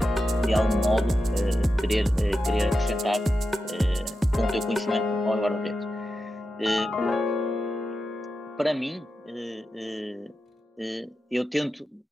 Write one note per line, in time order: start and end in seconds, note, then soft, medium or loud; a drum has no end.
0.00 2.68 A#1 medium
0.00 0.55 A#3 medium
0.00 0.55 F4 medium
0.00 0.02 G#4 medium
0.00 0.46 G#4 medium
0.00 0.03 C5 medium
0.00 0.47 C5 medium
0.00 0.58 C#5 medium
0.00 0.47 D#5 loud
0.00 kick loud
0.00 shaker medium
0.17 cross-stick medium
0.17 high agogo medium
0.17 shaker medium
0.29 shaker medium
0.44 cross-stick medium
0.44 shaker medium
0.55 1.42 A#3 medium
0.55 1.43 F4 medium
0.55 1.43 G#4 medium
0.55 1.44 C5 medium
0.55 1.44 C#5 loud
0.55 kick loud
0.55 shaker medium
0.71 shaker medium
0.83 shaker medium
0.98 cross-stick medium
0.98 shaker soft
1.10 kick medium
1.10 shaker medium
1.25 shaker soft
1.37 shaker medium
1.52 shaker soft
1.64 kick loud
1.64 shaker medium
1.79 cross-stick medium
1.79 shaker soft
1.91 shaker medium
2.06 kick medium
2.06 shaker medium
2.18 kick medium
2.18 shaker medium
2.33 2.45 C5 medium
2.33 2.45 G#5 medium
2.33 cross-stick medium
2.33 shaker medium
2.45 2.60 G#4 medium
2.45 2.59 F5 medium
2.45 shaker medium
2.60 2.86 F4 medium
2.60 2.86 C#5 medium
2.60 shaker medium
2.71 3.58 G#3 medium
2.71 3.59 G#4 medium
2.71 3.59 C5 medium
2.71 3.60 D#5 medium
2.71 3.60 F5 loud
2.71 kick loud
2.71 shaker medium
2.87 shaker medium
2.99 shaker medium
3.14 shaker soft
3.26 kick loud
3.26 shaker medium
3.41 shaker soft
3.53 cross-stick medium
3.53 shaker medium
3.68 shaker soft
3.80 kick loud
3.80 shaker medium
3.95 shaker soft
4.07 shaker medium
4.22 kick medium
4.22 shaker medium
4.33 4.78 G#3 medium
4.33 4.78 G#4 medium
4.33 4.79 C5 medium
4.33 4.79 D#5 medium
4.33 4.42 E5 medium
4.33 kick medium
4.33 shaker medium
4.43 4.83 F5 medium
4.49 cross-stick medium
4.49 shaker medium
4.61 shaker medium
4.76 cross-stick medium
4.76 shaker medium
4.87 5.75 G#3 medium
4.87 5.75 G#4 medium
4.87 5.76 C5 medium
4.87 5.76 D#5 medium
4.87 5.76 F5 medium
6.66 6.77 G#5 medium
6.66 6.77 F6 medium
6.78 6.92 D#6 medium
6.93 7.19 D#5 medium
6.93 7.18 C6 medium
6.98 10.40 A#3 medium
6.98 10.44 F4 medium
7.05 10.48 G#4 medium
7.05 10.51 C5 medium
7.12 10.55 C#5 medium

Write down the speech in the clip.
de algum modo, uh, querer, uh, querer acrescentar uh, com o teu conhecimento ao guarda-redes. para mim, eu tento